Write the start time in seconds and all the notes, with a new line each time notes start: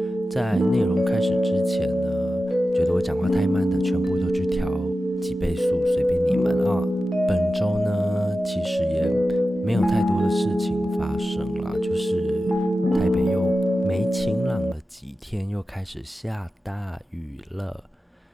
Already playing: F#3 A3 E4 A4 G#5
0.53 F#3 B3
0.58 D#4 A4
0.97 C#5
2.51 B4
2.89 A4
3.22 F#3 B3
3.27 C#4 A4
4.04 A4
5.58 B4
6.30 F#3 B3
6.36 D#4 F#4
6.45 G#4
7.12 D#5
8.65 C#5
9.00 F#3 B3 D#4 B4
9.04 G#4
9.75 F#3 A3
9.80 E4 G#5
10.20 G#4
11.73 A4
12.47 F#3 A3 E4
12.51 G#5
12.83 F#3 B3
12.89 C#4 A4
12.95 D#4
13.27 C#5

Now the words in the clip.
在内容开始之前呢，觉得我讲话太慢的，全部都去调几倍速，随便你们啊。本周呢，其实也没有太多的事情发生啦，就是台北又没晴朗了几天，又开始下大雨了，